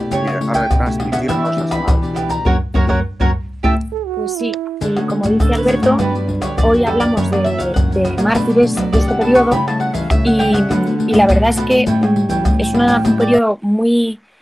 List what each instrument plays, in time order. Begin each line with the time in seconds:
Already playing: nylon-string guitar A3 E4 G4, cavaquinho G4 B4
0.11 nylon-string guitar C#3, cavaquinho G4 A4 C#5 E5, mandolin C#5, pandeiro, maracas, surdo
0.27 cavaquinho A4 C#5 E5, pandeiro, tamborim, maracas
0.40 nylon-string guitar A3 E4 G4, muted cavaquinho stroke, pandeiro
0.54 cavaquinho A4 C#5 E5, mandolin G5, pandeiro, maracas, surdo
0.70 nylon-string guitar B2 C#3, muted cavaquinho stroke, pandeiro, tamborim, maracas, surdo
0.85 nylon-string guitar A3 E4 G4, cavaquinho A4 C#5 E5, pandeiro, maracas
0.98 cavaquinho G4 A4 C#5 E5, pandeiro, tamborim
1.12 nylon-string guitar B3 D4 G4, cavaquinho A4 C#5 E5, mandolin F#5, pandeiro, tamborim, maracas
1.28 nylon-string guitar E3, cavaquinho E4 G4 B4 D5, mandolin E5, pandeiro, tamborim, maracas, surdo
1.43 cavaquinho G4 B4 D5, pandeiro, maracas
1.56 nylon-string guitar B3 D4 G4, pandeiro
1.70 cavaquinho G4 B4 D5, mandolin B5, pandeiro, tamborim, maracas, surdo
1.86 nylon-string guitar B2 E3, pandeiro, tamborim, maracas, surdo
2.02 nylon-string guitar B3 D4 G4, cavaquinho G4 B4 D5, pandeiro, maracas, surdo
2.15 cavaquinho E4 G4 B4 D5, pandeiro, tamborim, maracas
2.29 cavaquinho G4 B4 D5, mandolin A#5, pandeiro, maracas, surdo
2.45 nylon-string guitar F#2 A#3 C#4 F#4, cavaquinho F#4 A#4 C#5, mandolin A#4 C#5 F#5, surdo
2.74 nylon-string guitar F#2 A#3 C#4 F#4, cavaquinho F#4 A#4 C#5, mandolin A#4 C#5 F#5, surdo
2.87 nylon-string guitar F#2 A#3 C#4 F#4, cavaquinho F#4 A#4 C#5, mandolin A#4 C#5 F#5, surdo
3.20 nylon-string guitar F#2 A#3 C#4 F#4, cavaquinho F#4 A#4 C#5, mandolin A#4 C#5 F#5, surdo
3.63 nylon-string guitar A2 A3 C#4 E4, cavaquinho G4 A4 C#5, mandolin E5 G5 A5, surdo
3.92 trombone A4
4.06 trombone F#4
4.38 trombone E4
4.81 nylon-string guitar D3, cavaquinho D4 A4 C#5 F#5, pandeiro, maracas, surdo
4.97 nylon-string guitar A3 C#4 F#4, cavaquinho A4 C#5 F#5, pandeiro, tamborim, maracas
5.10 pandeiro
5.23 nylon-string guitar A2, cavaquinho A4 C#5 F#5, pandeiro, maracas, surdo
5.40 nylon-string guitar A2 D3 A3 C#4 F#4, mandolin A4, pandeiro, tamborim, maracas, surdo
5.55 cavaquinho A4 C#5 F#5, mandolin B4, pandeiro, maracas
5.68 nylon-string guitar A3 C#4 F#4, cavaquinho D4 A4 C#5 F#5, mandolin C#5, pandeiro, tamborim, maracas
5.81 nylon-string guitar G#2, cavaquinho A4 C#5 F#5, mandolin A#4, pandeiro, tamborim, maracas
5.98 nylon-string guitar G2 F#3 B3 D4, cavaquinho F#4 G4 B4 D5, mandolin B4, pandeiro, tamborim, maracas, surdo
6.14 nylon-string guitar F#3 B3 D4, cavaquinho G4 B4 D5, pandeiro, maracas
6.27 nylon-string guitar F#3 B3 D4, muted cavaquinho stroke, pandeiro, surdo
6.40 nylon-string guitar D3, cavaquinho G4 B4 D5, mandolin C#5, pandeiro, tamborim, maracas, surdo
6.57 nylon-string guitar F2 D3 F#3 B3 D4, mandolin D5, pandeiro, tamborim, maracas, surdo
6.73 mandolin F#4, cavaquinho G4 B4 D5, pandeiro, maracas, surdo
6.86 nylon-string guitar F#3 B3 D4, cavaquinho F#4 G4 B4 D5, mandolin A4, pandeiro, tamborim
7.00 cavaquinho G4 B4 D5, mandolin D5, pandeiro, maracas, surdo
7.16 nylon-string guitar F#2 E3 A#3 C#4, cavaquinho E4 A#4 C#5 F#5, mandolin C#5, pandeiro, maracas, surdo
7.32 nylon-string guitar E3 A#3 C#4, cavaquinho A#4 C#5 F#5, mandolin D5, pandeiro, tamborim, maracas
7.44 mandolin E5, pandeiro
7.58 nylon-string guitar C#3, cavaquinho A#4 C#5 F#5, mandolin F5, pandeiro, maracas, surdo
7.74 nylon-string guitar F#2 C#3 E3 A#3 C#4, mandolin F#5, pandeiro, tamborim, maracas, surdo
7.91 cavaquinho A#4 C#5 F#5, pandeiro, maracas
8.03 cavaquinho E4 A#4 C#5 F#5, pandeiro, tamborim, maracas
8.17 nylon-string guitar A#2, cavaquinho A#4 C#5 F#5, pandeiro, tamborim, maracas
8.33 nylon-string guitar B2 F#3 A3 D4, cavaquinho D4 A4 B4 D5, pandeiro, tamborim, maracas, surdo
8.49 nylon-string guitar F#3 A3 D4, cavaquinho A4 B4 D5, pandeiro, maracas
8.62 nylon-string guitar F#3 A3 D4, muted cavaquinho stroke, pandeiro
8.75 nylon-string guitar F#3, cavaquinho A4 B4 D5, pandeiro, tamborim, maracas, surdo
8.93 nylon-string guitar F#2 C3 F#3 A3 D4, mandolin D5, pandeiro, tamborim, maracas, surdo
9.07 cavaquinho A4 B4 D5, mandolin F#5, pandeiro, maracas, surdo
9.21 nylon-string guitar F#3 A3 D4, cavaquinho D4 A4 B4 D5, mandolin A5, pandeiro, tamborim
9.34 cavaquinho A4 B4 D5, mandolin C#6, pandeiro, maracas, surdo
9.51 nylon-string guitar C#3 G3 A3 E4, cavaquinho G4 A4 C#5 E5, mandolin B5, pandeiro, maracas, surdo
9.67 nylon-string guitar G3 A3 E4, cavaquinho A4 C#5 E5, mandolin A5, pandeiro, tamborim, maracas
9.80 mandolin F#5, pandeiro
9.93 nylon-string guitar E3, cavaquinho A4 C#5 E5, mandolin F5, pandeiro, maracas, surdo
10.10 nylon-string guitar C#3 G3 A3 E4, mandolin E5, pandeiro, tamborim, maracas, surdo
10.26 cavaquinho A4 C#5 E5, mandolin F#5, pandeiro, maracas
10.38 nylon-string guitar G3 A3 E4, cavaquinho G4 A4 C#5 E5, mandolin G5, pandeiro, tamborim
10.52 nylon-string guitar C#3, cavaquinho A4 C#5 E5, mandolin F#5, pandeiro, tamborim, maracas
10.69 nylon-string guitar D3 A3 B3 F#4, cavaquinho D4 A4 B4 F#5, pandeiro, tamborim, maracas, surdo
10.84 nylon-string guitar A3 B3 F#4, cavaquinho A4 B4 F#5, pandeiro, maracas
10.98 nylon-string guitar A3 B3 F#4, muted cavaquinho stroke, pandeiro
11.11 nylon-string guitar A2, cavaquinho A4 B4 F#5, pandeiro, tamborim, maracas, surdo
11.28 nylon-string guitar A2 B2 A3 B3 F#4, pandeiro, tamborim, maracas, surdo
11.43 cavaquinho A4 B4 F#5, pandeiro, maracas, surdo
11.56 nylon-string guitar A3 B3 F#4, cavaquinho D4 A4 B4 F#5, pandeiro, tamborim, maracas
11.71 cavaquinho A4 B4 F#5, pandeiro, maracas, surdo
11.87 nylon-string guitar A2 G3 C#4 E4, cavaquinho E4 A4 C#5 G5, pandeiro, maracas, surdo
12.02 cavaquinho A4 C#5 G5, pandeiro, tamborim, maracas
12.16 pandeiro
12.29 nylon-string guitar E3 G3 C#4 E4, cavaquinho A4 C#5 G5, pandeiro, maracas, surdo
12.45 nylon-string guitar A2 E3, pandeiro, tamborim, maracas, surdo
12.61 cavaquinho A4 C#5 G5, pandeiro, maracas
12.73 nylon-string guitar G3 C#4 E4, cavaquinho E4 A4 C#5 G5, pandeiro, tamborim
12.88 nylon-string guitar A2, cavaquinho A4 C#5 G5, pandeiro, tamborim, maracas
13.04 nylon-string guitar A2 G3 C#4 E4, cavaquinho E4 A4 C#5 G5, pandeiro, tamborim, maracas, surdo
13.19 cavaquinho A4 C#5 G5, mandolin D5, pandeiro, maracas
13.33 mandolin E5, muted cavaquinho stroke, pandeiro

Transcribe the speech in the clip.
ni dejar de transmitirnos la sana doctrina. Pues sí, y como dice Alberto, hoy hablamos de, de mártires de este periodo y, la verdad es que mm, es un periodo muy,